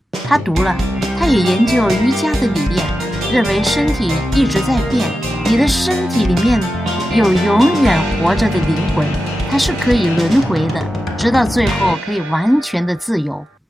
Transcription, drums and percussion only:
0.13 snare medium
0.25 high tom medium
0.35 mid tom medium
0.56 kick loud
0.56 closed hi-hat loud
0.79 kick medium
0.79 closed hi-hat medium
1.02 snare loud
1.02 closed hi-hat medium
1.23 kick medium
1.23 closed hi-hat medium
1.46 closed hi-hat medium
1.68 closed hi-hat medium
1.90 snare loud
1.90 closed hi-hat medium
2.12 closed hi-hat medium
2.34 kick loud
2.34 closed hi-hat loud
2.56 closed hi-hat medium
2.66 kick medium
2.77 snare loud
2.77 closed hi-hat medium
2.89 kick medium
3.00 closed hi-hat medium
3.11 snare soft
3.21 closed hi-hat medium
3.45 closed hi-hat medium
3.66 snare loud
3.66 closed hi-hat medium
3.88 kick loud
3.88 closed hi-hat medium
4.09 closed hi-hat medium
4.32 kick medium
4.32 closed hi-hat medium
4.56 snare loud
4.56 closed hi-hat loud
4.77 kick medium
4.77 closed hi-hat medium
4.89 snare soft
5.00 closed hi-hat medium
5.23 closed hi-hat medium
5.45 snare loud
5.45 closed hi-hat loud
5.68 kick loud
5.68 closed hi-hat medium
5.91 closed hi-hat medium
6.13 closed hi-hat medium
6.25 kick medium
6.37 snare loud
6.37 closed hi-hat loud
6.49 kick medium
6.61 closed hi-hat medium
6.86 snare medium
6.99 snare medium
7.23 snare medium
7.35 snare medium
7.60 snare medium
7.74 snare medium
7.85 kick loud
7.85 crash medium
8.11 kick medium
8.11 crash soft
8.26 crash soft
8.38 kick medium
8.38 crash soft
8.52 crash soft
8.63 kick medium
8.63 crash soft
8.76 crash medium
8.89 kick medium
8.89 crash soft
9.02 crash soft
9.14 kick medium
9.14 crash soft
9.26 crash soft
9.39 kick medium
9.39 crash soft
9.51 crash soft
9.65 kick medium
9.65 crash medium
9.78 crash medium
9.90 kick medium
9.90 crash medium
10.04 crash medium
10.18 snare medium
10.30 snare medium
10.42 high tom medium
10.56 high tom medium
10.69 high tom medium
10.81 mid tom loud
10.95 mid tom medium
11.07 mid tom loud
11.21 mid tom medium
11.34 mid tom loud
11.46 floor tom loud
11.59 floor tom loud
11.67 kick medium
11.67 snare medium
11.67 crash loud

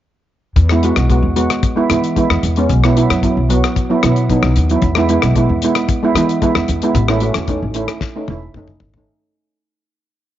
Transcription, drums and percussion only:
0.56 kick medium
0.56 closed hi-hat medium
0.69 cross-stick medium
0.83 closed hi-hat medium
0.96 cross-stick medium
0.96 closed hi-hat medium
1.10 kick medium
1.10 closed hi-hat medium
1.36 closed hi-hat medium
1.50 cross-stick medium
1.50 closed hi-hat medium
1.63 kick loud
1.63 closed hi-hat medium
1.90 cross-stick medium
1.90 closed hi-hat medium
2.04 closed hi-hat medium
2.16 kick medium
2.16 closed hi-hat medium
2.30 cross-stick medium
2.43 closed hi-hat medium
2.56 closed hi-hat medium
2.69 kick medium
2.69 closed hi-hat medium
2.84 cross-stick medium
2.97 closed hi-hat medium
3.10 cross-stick medium
3.10 closed hi-hat medium
3.23 kick medium
3.23 closed hi-hat medium
3.50 closed hi-hat medium
3.64 cross-stick medium
3.64 closed hi-hat soft
3.76 kick loud
3.76 closed hi-hat medium
4.03 cross-stick medium
4.03 closed hi-hat medium
4.16 closed hi-hat medium
4.29 kick medium
4.29 closed hi-hat soft
4.43 cross-stick medium
4.56 closed hi-hat medium
4.69 closed hi-hat medium
4.82 kick medium
4.82 closed hi-hat medium
4.95 cross-stick medium
5.09 closed hi-hat medium
5.22 cross-stick medium
5.22 closed hi-hat medium
5.35 kick medium
5.35 closed hi-hat medium
5.62 closed hi-hat medium
5.75 cross-stick medium
5.75 closed hi-hat medium
5.88 kick loud
5.88 closed hi-hat medium
6.16 cross-stick medium
6.16 closed hi-hat medium
6.29 closed hi-hat medium
6.42 kick medium
6.42 closed hi-hat medium
6.55 cross-stick medium
6.68 closed hi-hat medium
6.82 closed hi-hat medium
6.95 kick medium
6.95 closed hi-hat medium
7.08 cross-stick medium
7.20 closed hi-hat medium
7.34 cross-stick medium
7.34 closed hi-hat medium
7.48 kick medium
7.48 closed hi-hat medium
7.74 closed hi-hat medium
7.88 cross-stick medium
7.88 closed hi-hat medium
8.01 kick loud
8.01 snare medium
8.28 high tom medium
8.54 kick medium
8.54 mid tom medium
8.68 mid tom medium
8.80 floor tom medium
8.94 floor tom medium

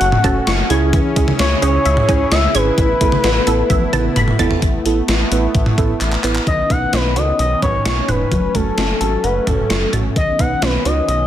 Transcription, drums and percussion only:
0.01 closed hi-hat medium
0.12 mid tom medium
0.24 kick medium
0.24 closed hi-hat medium
0.24 cowbell medium
0.47 snare loud
0.47 closed hi-hat medium
0.70 closed hi-hat medium
0.93 kick loud
0.93 closed hi-hat medium
1.16 kick medium
1.16 closed hi-hat medium
1.28 mid tom medium
1.39 snare loud
1.39 closed hi-hat medium
1.62 closed hi-hat medium
1.62 cowbell medium
1.85 closed hi-hat medium
1.97 mid tom medium
2.09 kick medium
2.09 closed hi-hat medium
2.09 cowbell medium
2.32 snare loud
2.32 closed hi-hat medium
2.55 closed hi-hat medium
2.78 kick loud
2.78 closed hi-hat medium
3.01 kick medium
3.01 closed hi-hat medium
3.12 mid tom medium
3.24 snare loud
3.24 closed hi-hat medium
3.47 closed hi-hat medium
3.70 kick medium
3.70 closed hi-hat medium
3.70 high tom medium
3.93 closed hi-hat medium
3.93 mid tom medium
4.16 closed hi-hat medium
4.16 mid tom medium
4.28 mid tom medium
4.39 closed hi-hat medium
4.39 floor tom loud
4.51 floor tom medium
4.62 kick loud
4.62 closed hi-hat medium
4.86 closed hi-hat medium
5.08 snare loud
5.08 closed hi-hat medium
5.32 closed hi-hat medium
5.55 kick medium
5.55 closed hi-hat medium
5.66 mid tom medium
5.78 kick medium
5.78 closed hi-hat medium
6.01 clap medium
6.01 closed hi-hat medium
6.12 clap medium
6.24 clap medium
6.24 closed hi-hat medium
6.35 clap medium
6.47 kick medium
6.47 closed hi-hat medium
6.70 kick medium
6.70 closed hi-hat medium
6.93 snare loud
6.93 closed hi-hat medium
7.16 closed hi-hat medium
7.39 closed hi-hat medium
7.62 kick medium
7.62 closed hi-hat medium
7.62 mid tom medium
7.85 snare loud
7.85 closed hi-hat medium
8.08 closed hi-hat medium
8.08 mid tom medium
8.32 kick medium
8.32 closed hi-hat medium
8.55 kick medium
8.55 closed hi-hat medium
8.78 snare loud
8.78 closed hi-hat medium
9.01 closed hi-hat medium
9.24 closed hi-hat medium
9.47 kick medium
9.47 closed hi-hat medium
9.47 mid tom medium
9.70 snare loud
9.70 closed hi-hat medium
9.93 closed hi-hat medium
9.93 mid tom medium
10.16 kick loud
10.16 closed hi-hat medium
10.39 kick medium
10.39 closed hi-hat medium
10.62 snare loud
10.62 closed hi-hat medium
10.85 closed hi-hat medium
11.09 closed hi-hat medium

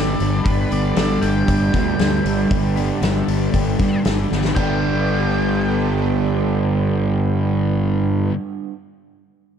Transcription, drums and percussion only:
0.20 open hi-hat soft
0.46 kick loud
0.46 open hi-hat medium
0.71 open hi-hat soft
0.96 snare loud
0.96 open hi-hat medium
1.22 open hi-hat medium
1.48 kick medium
1.48 open hi-hat medium
1.74 kick medium
1.74 snare soft
1.74 open hi-hat medium
1.99 snare medium
1.99 open hi-hat medium
2.26 open hi-hat medium
2.51 kick loud
2.51 open hi-hat medium
2.77 open hi-hat soft
3.03 snare loud
3.03 open hi-hat medium
3.28 open hi-hat medium
3.54 kick medium
3.54 open hi-hat medium
3.80 kick medium
3.80 snare soft
3.80 open hi-hat medium
4.05 snare loud
4.05 open hi-hat medium
4.32 snare medium
4.45 snare medium
4.56 kick medium
4.56 splash medium

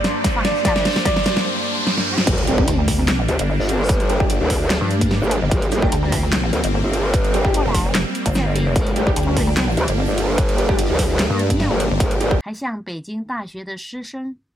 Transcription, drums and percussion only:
0.04 snare medium
0.04 closed hi-hat medium
0.24 kick loud
0.24 snare medium
0.24 closed hi-hat medium
0.45 snare medium
0.45 closed hi-hat medium
0.65 kick loud
0.65 snare medium
0.65 closed hi-hat medium
0.76 snare medium
0.85 snare medium
0.85 closed hi-hat soft
0.96 snare medium
1.05 kick loud
1.05 snare loud
1.05 closed hi-hat medium
1.16 snare medium
1.26 snare loud
1.26 closed hi-hat medium
1.37 snare medium
1.87 snare medium
1.97 snare medium
2.18 snare medium
2.27 kick loud
2.27 closed hi-hat medium
2.27 crash loud
2.38 closed hi-hat soft
2.47 closed hi-hat medium
2.58 kick loud
2.68 closed hi-hat medium
2.88 kick medium
2.88 open hi-hat medium
3.08 snare loud
3.08 clap medium
3.08 closed hi-hat medium
3.28 closed hi-hat medium
3.39 closed hi-hat medium
3.69 closed hi-hat medium
3.89 kick loud
3.89 closed hi-hat medium
4.00 closed hi-hat soft
4.10 closed hi-hat medium
4.20 kick loud
4.30 closed hi-hat medium
4.50 kick medium
4.50 open hi-hat medium
4.70 snare loud
4.70 clap medium
4.70 closed hi-hat medium
4.91 closed hi-hat medium
5.01 kick medium
5.01 closed hi-hat medium
5.11 snare medium
5.31 closed hi-hat medium
5.51 kick loud
5.51 closed hi-hat medium
5.62 closed hi-hat soft
5.72 closed hi-hat medium
5.82 kick loud
5.92 closed hi-hat medium
6.12 kick medium
6.12 open hi-hat medium
6.33 snare loud
6.33 clap medium
6.33 closed hi-hat medium
6.53 closed hi-hat medium
6.64 closed hi-hat medium
6.93 closed hi-hat medium
7.14 kick loud
7.14 closed hi-hat medium
7.24 closed hi-hat soft
7.34 closed hi-hat soft
7.45 kick loud
7.54 closed hi-hat medium
7.74 kick medium
7.74 open hi-hat medium
7.95 snare loud
7.95 clap medium
7.95 closed hi-hat medium
8.15 closed hi-hat medium
8.26 kick medium
8.26 closed hi-hat medium
8.35 snare medium
8.56 closed hi-hat medium
8.76 kick loud
8.76 closed hi-hat medium
8.87 closed hi-hat soft
8.96 closed hi-hat medium
9.07 kick loud
9.16 closed hi-hat medium
9.37 kick medium
9.37 open hi-hat medium
9.57 snare loud
9.57 clap medium
9.57 closed hi-hat medium
9.77 closed hi-hat medium
9.88 closed hi-hat medium
10.18 closed hi-hat medium
10.38 kick loud
10.38 closed hi-hat medium
10.49 closed hi-hat soft
10.58 closed hi-hat medium
10.69 kick loud
10.79 closed hi-hat medium
10.99 kick medium
10.99 open hi-hat loud
11.19 snare loud
11.19 clap medium
11.19 closed hi-hat medium
11.39 closed hi-hat medium
11.50 kick medium
11.50 closed hi-hat medium
11.60 snare medium
11.80 closed hi-hat medium
12.00 kick loud
12.00 closed hi-hat medium
12.11 closed hi-hat soft
12.21 closed hi-hat medium
12.31 kick loud

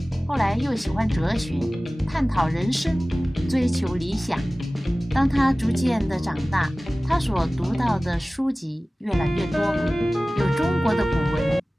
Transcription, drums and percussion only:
0.00 closed hi-hat soft
0.12 closed hi-hat medium
0.37 snare medium
0.37 closed hi-hat soft
0.50 closed hi-hat soft
0.62 closed hi-hat medium
0.75 snare medium
0.87 kick medium
0.87 closed hi-hat soft
1.00 closed hi-hat soft
1.11 kick medium
1.11 closed hi-hat medium
1.25 kick medium
1.36 kick medium
1.36 snare medium
1.36 closed hi-hat medium
1.61 closed hi-hat medium
1.87 closed hi-hat medium
1.99 kick medium
1.99 closed hi-hat soft
2.12 closed hi-hat medium
2.37 snare medium
2.37 closed hi-hat medium
2.50 closed hi-hat soft
2.62 closed hi-hat medium
2.75 snare medium
2.87 kick medium
2.87 closed hi-hat medium
3.00 closed hi-hat soft
3.12 kick medium
3.12 snare soft
3.12 closed hi-hat medium
3.25 kick medium
3.37 kick medium
3.37 snare medium
3.37 closed hi-hat medium
3.50 closed hi-hat medium
3.62 closed hi-hat medium
3.87 closed hi-hat medium
4.00 closed hi-hat medium
4.12 closed hi-hat medium
4.37 snare medium
4.37 closed hi-hat soft
4.51 closed hi-hat soft
4.62 closed hi-hat medium
4.75 snare medium
4.87 kick medium
4.87 closed hi-hat soft
5.01 closed hi-hat soft
5.12 kick medium
5.12 closed hi-hat medium
5.25 kick medium
5.37 kick medium
5.37 snare medium
5.37 closed hi-hat medium
5.63 closed hi-hat medium
5.87 closed hi-hat medium
6.01 kick medium
6.01 closed hi-hat medium
6.13 closed hi-hat medium
6.38 snare medium
6.38 closed hi-hat soft
6.52 closed hi-hat soft
6.63 closed hi-hat medium
6.77 snare medium
6.88 kick medium
6.88 snare soft
6.88 closed hi-hat medium
7.03 closed hi-hat soft
7.13 kick medium
7.13 closed hi-hat medium
7.26 kick medium
7.38 kick medium
7.38 snare medium
7.38 closed hi-hat medium
7.52 closed hi-hat soft
7.64 closed hi-hat medium
7.89 closed hi-hat medium
8.02 closed hi-hat medium
8.13 kick medium
8.13 crash medium
9.13 kick medium
9.13 closed hi-hat medium
9.26 kick medium
9.38 snare medium
9.38 closed hi-hat medium
9.52 snare medium
9.52 closed hi-hat soft
9.63 closed hi-hat medium
9.76 snare soft
9.88 kick medium
9.88 closed hi-hat medium
10.12 closed hi-hat medium
10.27 snare soft
10.38 snare medium
10.38 closed hi-hat soft
10.52 snare medium
10.52 closed hi-hat soft
10.63 closed hi-hat medium
10.88 snare soft
10.88 closed hi-hat medium
11.01 kick medium
11.01 closed hi-hat medium
11.13 kick medium
11.13 closed hi-hat medium
11.26 kick medium
11.26 snare soft
11.37 kick medium
11.37 snare medium
11.37 closed hi-hat medium
11.50 snare medium

